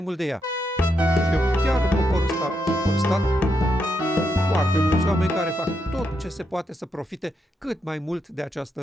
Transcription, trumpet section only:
0.43 B4 B5
0.80 E5 E6
0.99 F#4 F#5
1.56 E5 E6
1.74 B4 B5
1.94 A4 A5
2.12 B4 B5
2.31 C5 C6
2.50 C5 C6
3.44 A4 A5
3.81 D#5 D#6
4.00 E5 E6
4.56 D#5 D#6
5.13 E5 E6

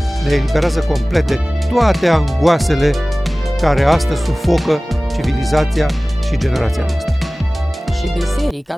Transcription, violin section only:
Already playing: G5
0.48 E5
0.62 D5
1.14 E5
2.61 F5
2.94 D5
3.27 C5
3.79 B4
4.23 A#4
5.22 G5
5.76 E5
5.92 D5
6.42 E5
7.89 F5
8.20 D5

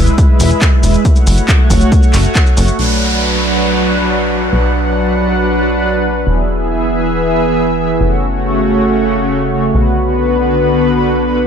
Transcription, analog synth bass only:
0.40 E1
0.83 E1
1.27 F#1
1.70 F#1
2.14 F#1
2.57 F#1
2.79 B1
4.53 B1
6.27 E1
8.01 F#1
9.75 B1

